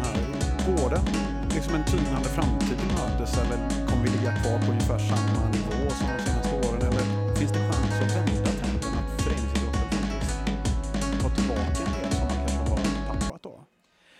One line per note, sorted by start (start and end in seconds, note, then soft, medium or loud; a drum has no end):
0.00 1.86 C#3 loud
0.00 0.40 B3 medium
0.00 1.13 C#4 loud
0.00 4.43 C#4 loud
0.00 0.22 E4 medium
0.00 1.68 F#4 medium
0.00 4.67 C#5 medium
0.00 0.83 E5 medium
0.00 4.54 G#5 medium
0.04 closed hi-hat medium
0.15 kick medium
0.15 snare medium
0.22 2.05 E4 medium
0.33 snare medium
0.41 0.97 C#2 loud
0.41 2.23 B3 medium
0.41 kick loud
0.41 closed hi-hat medium
0.59 snare medium
0.59 closed hi-hat soft
0.72 9.19 D#5 medium
0.77 snare medium
0.77 closed hi-hat medium
0.96 2.41 G#1 medium
0.96 kick loud
0.96 closed hi-hat soft
1.07 snare medium
1.14 3.33 C#4 loud
1.14 snare loud
1.14 closed hi-hat medium
1.25 snare medium
1.43 kick medium
1.50 snare medium
1.50 closed hi-hat medium
1.68 3.80 F#4 medium
1.68 snare soft
1.87 2.77 C#3 loud
1.87 kick loud
1.87 closed hi-hat medium
1.98 snare medium
2.05 4.31 E4 medium
2.05 closed hi-hat soft
2.16 snare medium
2.23 2.96 B3 medium
2.23 closed hi-hat medium
2.42 2.59 G#1 medium
2.42 kick loud
2.42 snare medium
2.42 closed hi-hat soft
2.60 3.17 G#1 loud
2.60 snare loud
2.60 snare medium
2.60 closed hi-hat medium
2.78 3.38 C#3 medium
2.78 snare medium
2.89 kick medium
2.89 snare medium
2.96 4.43 B3 loud
2.96 closed hi-hat medium
3.08 kick medium
3.08 snare soft
3.15 3.32 B1 loud
3.33 3.90 G#1 loud
3.33 9.19 G#3 medium
3.33 4.06 C#4 loud
3.33 kick loud
3.33 closed hi-hat medium
3.45 snare soft
3.52 closed hi-hat soft
3.70 snare medium
3.70 closed hi-hat medium
3.82 10.47 G#4 medium
3.88 5.34 G#2 medium
3.88 5.70 F#4 medium
3.88 kick loud
3.88 snare soft
3.88 closed hi-hat soft
4.06 5.16 C#4 medium
4.06 snare loud
4.06 closed hi-hat medium
4.18 snare medium
4.25 6.07 D#4 medium
4.36 kick medium
4.36 snare soft
4.41 6.25 B3 medium
4.41 10.19 B4 medium
4.41 closed hi-hat medium
4.62 snare medium
4.80 kick loud
4.80 snare medium
4.80 closed hi-hat medium
4.99 closed hi-hat soft
5.09 snare medium
5.16 5.89 C#4 loud
5.16 closed hi-hat medium
5.28 snare medium
5.35 5.55 G#2 medium
5.35 kick loud
5.35 closed hi-hat soft
5.53 5.70 F#1 medium
5.53 snare loud
5.53 snare medium
5.53 closed hi-hat medium
5.71 5.88 B1 loud
5.71 7.53 F#4 medium
5.71 snare medium
5.82 kick medium
5.89 6.98 C#4 medium
5.89 closed hi-hat medium
6.00 kick medium
6.00 snare medium
6.07 7.90 D#4 medium
6.19 snare medium
6.26 6.82 G#1 loud
6.26 8.09 B3 medium
6.26 kick loud
6.26 closed hi-hat medium
6.44 snare medium
6.44 closed hi-hat soft
6.63 snare medium
6.63 closed hi-hat medium
6.81 8.26 G#2 medium
6.81 kick loud
6.81 closed hi-hat soft
6.92 snare medium
6.99 7.72 C#4 loud
6.99 snare loud
6.99 closed hi-hat medium
7.10 snare medium
7.28 kick medium
7.36 snare medium
7.36 closed hi-hat medium
7.54 9.65 F#4 medium
7.54 snare medium
7.72 8.82 C#4 medium
7.72 kick loud
7.72 closed hi-hat medium
7.83 snare medium
7.90 10.16 D#4 medium
7.90 closed hi-hat soft
8.01 snare medium
8.09 10.28 B3 medium
8.09 closed hi-hat medium
8.27 8.47 G#2 medium
8.27 kick loud
8.27 snare medium
8.27 closed hi-hat soft
8.30 closed hi-hat soft
8.32 closed hi-hat soft
8.35 closed hi-hat soft
8.45 8.63 F#1 medium
8.45 snare loud
8.45 snare medium
8.45 closed hi-hat medium
8.64 8.83 B1 loud
8.64 snare medium
8.64 closed hi-hat soft
8.75 kick medium
8.82 9.02 F#1 medium
8.82 9.18 C#4 loud
8.82 closed hi-hat medium
8.93 kick medium
8.93 snare medium
9.00 9.17 G#1 medium
9.19 9.75 C#2 loud
9.19 9.55 C#4 loud
9.19 13.30 C#4 medium
9.19 kick loud
9.19 closed hi-hat medium
9.30 snare medium
9.37 closed hi-hat soft
9.53 9.91 C#4 medium
9.53 13.30 C#5 medium
9.53 snare medium
9.53 closed hi-hat medium
9.73 11.19 G#1 medium
9.73 11.56 F#4 medium
9.73 kick loud
9.73 snare medium
9.73 closed hi-hat soft
9.87 13.30 E5 loud
9.92 11.01 C#4 medium
9.92 13.17 G#5 medium
9.92 snare loud
9.92 closed hi-hat medium
10.03 snare medium
10.10 11.92 E4 medium
10.21 kick medium
10.21 snare medium
10.28 12.11 B3 medium
10.28 closed hi-hat medium
10.47 snare medium
10.65 kick loud
10.65 snare medium
10.65 closed hi-hat medium
10.84 closed hi-hat soft
10.94 snare medium
11.01 11.38 C#4 loud
11.01 closed hi-hat medium
11.12 snare medium
11.20 11.40 G#1 medium
11.20 kick loud
11.20 closed hi-hat soft
11.38 11.55 B1 medium
11.38 11.74 C#4 medium
11.38 snare loud
11.38 snare medium
11.38 closed hi-hat medium
11.56 11.74 D#2 loud
11.56 13.30 F#4 medium
11.56 snare medium
11.59 snare soft
11.62 snare soft
11.65 kick medium
11.65 snare soft
11.75 12.84 C#4 medium
11.75 closed hi-hat medium
11.86 kick medium
11.86 snare medium
11.93 13.30 E4 medium
12.04 snare medium
12.11 12.68 C#2 loud
12.11 13.30 B3 medium
12.11 kick loud
12.11 closed hi-hat medium
12.30 snare medium
12.30 closed hi-hat soft
12.48 snare medium
12.48 closed hi-hat medium
12.66 13.30 G#1 medium
12.66 kick loud
12.66 closed hi-hat soft
12.77 snare medium
12.84 13.21 C#4 loud
12.84 snare loud
12.84 closed hi-hat medium
12.95 snare medium
13.14 kick medium
13.21 13.30 C#4 medium
13.21 snare medium
13.21 closed hi-hat medium